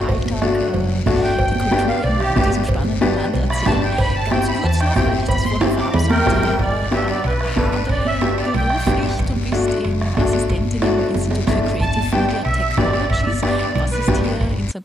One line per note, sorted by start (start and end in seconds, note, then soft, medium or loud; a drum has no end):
0.09 0.61 G1 medium
0.09 bombo low medium
0.09 cowbell loud
0.09 long guiro medium
0.26 high conga medium
0.41 0.64 A3 medium
0.41 0.64 D4 medium
0.41 0.65 F#4 medium
0.41 bombo rim medium
0.41 high conga medium
0.41 short guiro medium
0.58 short guiro medium
0.74 1.00 F#1 medium
0.74 cowbell medium
0.74 low conga medium
0.74 long guiro medium
1.06 1.33 G1 loud
1.06 1.29 A3 medium
1.06 1.29 D4 medium
1.06 1.29 F#4 medium
1.06 bombo low medium
1.06 bombo rim medium
1.06 high conga medium
1.06 low conga medium
1.06 short guiro medium
1.18 1.21 F#5 medium
1.23 1.86 G5 loud
1.23 short guiro medium
1.38 1.91 G1 medium
1.38 bombo low medium
1.38 cowbell medium
1.38 long guiro medium
1.55 high conga medium
1.71 1.94 B3 medium
1.71 1.94 D4 medium
1.71 1.94 G4 medium
1.71 bombo rim medium
1.71 high conga medium
1.71 short guiro medium
1.88 2.03 F5 medium
1.88 short guiro medium
2.03 2.30 B1 medium
2.03 2.19 D5 medium
2.03 cowbell medium
2.03 long guiro medium
2.20 2.51 G4 medium
2.20 bombo rim medium
2.36 2.63 G1 loud
2.36 2.59 B3 medium
2.36 2.59 D4 medium
2.36 2.59 G4 medium
2.36 bombo low medium
2.36 bombo rim medium
2.36 high conga medium
2.36 short guiro medium
2.52 short guiro medium
2.69 3.21 G1 loud
2.69 bombo low medium
2.69 cowbell medium
2.69 long guiro medium
2.85 high conga medium
3.01 3.24 B3 medium
3.01 3.24 D4 medium
3.01 3.24 G4 medium
3.01 bombo rim medium
3.01 high conga medium
3.01 short guiro medium
3.18 short guiro medium
3.34 3.60 B1 medium
3.34 cowbell medium
3.34 low conga medium
3.34 long guiro medium
3.50 3.66 B5 loud
3.50 bombo rim medium
3.66 3.92 G1 loud
3.66 3.89 B3 medium
3.66 3.89 D4 medium
3.66 3.89 G4 medium
3.66 3.82 A5 medium
3.66 bombo low medium
3.66 bombo rim medium
3.66 high conga medium
3.66 low conga medium
3.66 low timbale medium
3.66 short guiro medium
3.82 3.99 G5 medium
3.82 short guiro medium
3.96 4.51 G1 loud
3.96 3.98 A#5 medium
3.96 bombo low medium
3.96 cowbell loud
3.96 long guiro medium
4.00 4.15 B5 loud
4.16 4.31 A5 medium
4.31 4.54 C4 medium
4.31 4.54 E4 medium
4.31 4.54 G4 medium
4.31 4.47 G5 medium
4.31 bombo rim medium
4.31 high conga medium
4.31 short guiro medium
4.48 4.64 B5 medium
4.48 short guiro medium
4.63 4.90 E2 medium
4.63 4.80 A5 medium
4.63 cowbell medium
4.63 long guiro medium
4.80 4.95 G5 medium
4.80 bombo rim medium
4.92 4.94 F#5 medium
4.92 high conga medium
4.96 5.22 G1 loud
4.96 5.19 C4 medium
4.96 5.19 E4 medium
4.96 5.20 G4 medium
4.96 5.12 G5 medium
4.96 bombo low medium
4.96 bombo rim medium
4.96 short guiro medium
5.13 short guiro medium
5.28 5.81 G1 loud
5.28 5.44 B5 loud
5.28 bombo low medium
5.28 cowbell loud
5.28 long guiro medium
5.45 5.61 C6 medium
5.45 high conga medium
5.61 5.84 C4 medium
5.61 5.84 E4 medium
5.61 5.85 G4 medium
5.61 bombo rim medium
5.61 high conga medium
5.61 high timbale loud
5.61 short guiro medium
5.78 5.93 D6 medium
5.78 high timbale medium
5.78 short guiro medium
5.90 5.92 A#5 medium
5.90 cowbell medium
5.90 low timbale loud
5.94 6.20 E2 loud
5.94 6.10 B5 medium
5.94 low conga medium
5.94 long guiro medium
6.10 6.56 A#4 medium
6.10 6.58 G5 loud
6.10 bombo rim medium
6.10 high conga loud
6.10 low timbale medium
6.26 6.53 G1 loud
6.26 6.49 C4 medium
6.26 6.49 E4 medium
6.26 6.49 G4 medium
6.26 bombo low medium
6.26 bombo rim medium
6.26 low timbale medium
6.26 short guiro medium
6.32 low conga medium
6.43 low conga medium
6.43 low timbale medium
6.43 short guiro medium
6.59 7.11 G1 medium
6.59 6.90 D5 medium
6.59 bombo low medium
6.59 high timbale medium
6.59 long guiro medium
6.91 7.14 B3 medium
6.91 7.14 D4 medium
6.91 7.15 G4 medium
6.91 7.09 E5 medium
6.91 bombo rim medium
6.91 high conga medium
6.91 high timbale medium
6.91 short guiro medium
7.08 7.25 D5 medium
7.08 high timbale medium
7.08 short guiro medium
7.24 7.50 B1 medium
7.24 7.41 B4 medium
7.24 high timbale medium
7.24 long guiro medium
7.41 7.49 B4 medium
7.41 bombo rim medium
7.56 7.83 G1 medium
7.56 7.79 B3 medium
7.56 7.79 D4 medium
7.56 7.80 A4 medium
7.56 7.88 B4 medium
7.56 bombo low medium
7.56 bombo rim medium
7.56 high conga medium
7.56 high timbale medium
7.56 short guiro medium
7.72 high timbale medium
7.72 short guiro medium
7.89 8.42 G1 medium
7.89 8.07 D5 medium
7.89 bombo low medium
7.89 high timbale medium
7.89 long guiro medium
8.05 8.36 E5 medium
8.05 high conga medium
8.21 8.44 B3 medium
8.21 8.45 D4 medium
8.21 8.45 G4 medium
8.21 bombo rim medium
8.21 high conga medium
8.21 high timbale medium
8.21 short guiro medium
8.38 8.54 D5 medium
8.38 high timbale medium
8.38 short guiro medium
8.54 8.81 B1 medium
8.54 9.01 G5 loud
8.54 low conga medium
8.54 high timbale medium
8.54 long guiro medium
8.70 bombo rim medium
8.86 9.13 G1 medium
8.86 9.10 B3 medium
8.86 9.10 D4 medium
8.86 9.10 G4 medium
8.86 bombo low medium
8.86 bombo rim medium
8.86 high conga medium
8.86 low conga medium
8.86 high timbale medium
8.86 short guiro medium
9.03 high timbale medium
9.03 short guiro medium
9.19 9.72 G1 medium
9.19 bombo low medium
9.19 high timbale medium
9.19 long guiro medium
9.36 high conga medium
9.52 9.75 A3 medium
9.52 9.75 D4 medium
9.52 9.75 F#4 medium
9.52 bombo rim medium
9.52 high conga medium
9.52 high timbale medium
9.52 short guiro medium
9.68 high timbale medium
9.68 short guiro medium
9.85 10.11 F#1 medium
9.85 high timbale medium
9.85 long guiro medium
10.01 bombo rim medium
10.17 10.43 G1 loud
10.17 10.40 A3 medium
10.17 10.40 D4 medium
10.17 10.41 F#4 medium
10.17 bombo low medium
10.17 bombo rim medium
10.17 high conga medium
10.17 high timbale medium
10.17 low timbale medium
10.17 short guiro medium
10.33 high timbale medium
10.33 short guiro medium
10.50 11.02 G1 medium
10.50 bombo low medium
10.50 high timbale medium
10.50 long guiro medium
10.66 high conga medium
10.82 11.05 A3 medium
10.82 11.05 D4 medium
10.82 11.05 F#4 medium
10.82 bombo rim medium
10.82 high conga medium
10.82 high timbale medium
10.82 short guiro medium
10.98 high timbale medium
10.98 short guiro medium
11.14 11.41 F#1 medium
11.14 low conga medium
11.14 low timbale medium
11.14 long guiro medium
11.31 low timbale medium
11.47 11.74 G1 medium
11.47 11.70 A3 medium
11.47 11.70 D4 medium
11.47 11.71 E4 medium
11.47 bombo low medium
11.47 bombo rim medium
11.47 high conga medium
11.47 low conga medium
11.47 low timbale medium
11.47 short guiro medium
11.63 low timbale medium
11.63 short guiro medium
11.80 12.32 G1 medium
11.80 12.11 A5 loud
11.80 bombo low medium
11.80 high timbale medium
11.80 long guiro medium
11.96 high conga medium
12.12 12.35 B3 medium
12.12 12.36 D4 medium
12.12 12.36 G4 medium
12.12 12.27 G5 medium
12.12 bombo rim medium
12.12 high conga medium
12.12 high timbale medium
12.12 short guiro medium
12.29 12.36 G5 medium
12.29 high timbale medium
12.29 short guiro medium
12.44 12.72 B1 medium
12.44 12.75 E5 loud
12.44 high timbale medium
12.44 long guiro medium
12.77 13.04 G1 loud
12.77 13.00 B3 medium
12.77 13.01 D4 medium
12.77 13.01 G4 medium
12.77 13.08 D5 medium
12.77 bombo low medium
12.77 bombo rim medium
12.77 high conga medium
12.77 high timbale medium
12.77 short guiro medium
12.93 high timbale medium
12.93 short guiro medium
13.10 13.62 G1 medium
13.10 13.25 E5 medium
13.10 bombo low medium
13.10 high timbale medium
13.10 long guiro medium
13.26 13.33 D5 medium
13.26 high conga medium
13.42 13.65 B3 medium
13.42 13.66 D4 medium
13.42 13.66 G4 medium
13.42 13.73 D5 medium
13.42 bombo rim medium
13.42 high conga medium
13.42 high timbale medium
13.42 short guiro medium
13.59 high timbale medium
13.59 short guiro medium
13.75 14.01 B1 medium
13.75 13.82 D5 medium
13.75 low conga medium
13.75 high timbale medium
13.75 long guiro medium
13.91 14.22 B4 medium
14.08 14.34 G1 loud
14.08 14.30 B3 medium
14.08 14.31 D4 medium
14.08 14.31 G4 medium
14.08 bombo low medium
14.08 bombo rim medium
14.08 high conga medium
14.08 low conga medium
14.08 high timbale medium
14.08 short guiro medium
14.24 high timbale medium
14.24 short guiro medium
14.41 14.72 G1 medium
14.41 bombo low medium
14.41 high timbale medium
14.41 long guiro medium